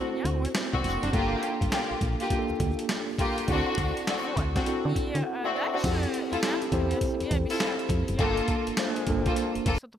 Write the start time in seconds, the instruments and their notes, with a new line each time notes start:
Already playing: tine electric piano C4 E4 F#4 A4 C5
0.25 fm bass D2, closed hi-hat
0.45 closed hi-hat
0.55 snare, clap, closed hi-hat
0.73 fm bass C2, string section C4 D4 F#4, kick
0.84 fm bass F1, closed hi-hat
1.02 fm bass F#1, string section C4 D4 F#4, closed hi-hat
1.13 fm bass G1, string section A#3 F4 G4, tine electric piano A#3 D4 F4 A4, kick, closed hi-hat
1.43 closed hi-hat
1.61 fm bass G1, kick, closed hi-hat
1.72 string section A#3 F4 G4, snare, clap, closed hi-hat
1.91 fm bass A#1
2.01 fm bass A#1, kick, closed hi-hat
2.20 string section A#3 F4 G4, closed hi-hat
2.30 tine electric piano A#3 D4 F4 G4, kick, closed hi-hat
2.39 tine electric piano A4
2.50 fm bass D2
2.60 fm bass D2, kick, closed hi-hat
2.79 closed hi-hat
2.89 snare, clap, closed hi-hat
3.19 string section A#3 F4 G4, kick, closed hi-hat
3.38 closed hi-hat
3.48 fm bass D2, string section C4 D4 F#4, tine electric piano C4 E4 F#4 G#4, kick, closed hi-hat
3.56 tine electric piano A4
3.78 fm bass D2, kick, closed hi-hat
3.97 closed hi-hat
4.07 string section C4 D4 F#4, snare, clap, closed hi-hat
4.37 fm bass D2, kick, closed hi-hat
4.56 string section C4 D4 F#4, kick, snare, closed hi-hat
4.66 tine electric piano C4 E4 F#4 A4, closed hi-hat
4.85 fm bass D3
4.96 kick, closed hi-hat
5.15 fm bass D3, closed hi-hat
5.26 tine electric piano F#5
5.43 string section C4 D4 F#4, tine electric piano E5
5.56 tine electric piano D5
5.73 string section C4 D4 F#4, tine electric piano C5
5.84 fm bass F2, tine electric piano C4 E4 G4 G#4, kick, closed hi-hat, crash
5.92 tine electric piano A4
6.03 closed hi-hat
6.14 closed hi-hat
6.32 fm bass E2, string section E4 F4 A4, closed hi-hat
6.43 tine electric piano C4 E4 G4 A4, snare, clap, closed hi-hat
6.62 closed hi-hat
6.72 fm bass E2, tine electric piano C4 E4 G4 C5, kick, closed hi-hat
6.91 closed hi-hat
7.01 kick, closed hi-hat
7.20 fm bass E2, closed hi-hat
7.31 fm bass E2, kick, closed hi-hat
7.49 string section E4 F4 A4, closed hi-hat
7.60 snare, clap, closed hi-hat
7.79 closed hi-hat
7.89 fm bass F2, kick, closed hi-hat
8.08 fm bass F#1, closed hi-hat
8.19 fm bass G1, string section A#3 F4 A4, tine electric piano A#3 D4 F4 A4, kick, closed hi-hat
8.37 closed hi-hat
8.48 kick, closed hi-hat
8.67 fm bass G1, closed hi-hat
8.77 tine electric piano A#3 D4 F4 C5, snare, clap, closed hi-hat
8.96 closed hi-hat
9.07 fm bass G1, tine electric piano A#3 D4 F4 A4, kick, closed hi-hat
9.26 string section A#3 F4 A4, kick, closed hi-hat
9.36 closed hi-hat
9.55 fm bass F1, closed hi-hat
9.66 fm bass F1, string section A#3 F4 A4, kick, closed hi-hat